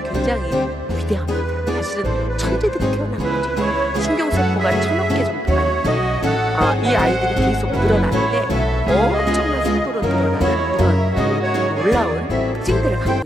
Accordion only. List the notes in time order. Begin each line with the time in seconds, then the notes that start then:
0.03 C5
1.30 B4
1.67 D5
2.04 C5
2.29 B4
2.67 C5
3.23 B4
3.61 C#5
3.99 E5
4.36 F#5
4.59 E5
5.50 C#5
5.87 D#5
6.25 F#5
6.62 G#5
6.86 F#5
7.71 A#4
7.77 B4
8.15 C#5
8.52 E5
8.90 F5
9.13 D#5
10.04 A#4
10.43 C#5
10.80 E5
11.18 D#5
11.43 C#5
11.79 D5
12.31 E5
12.55 A4
12.69 C5
13.08 G5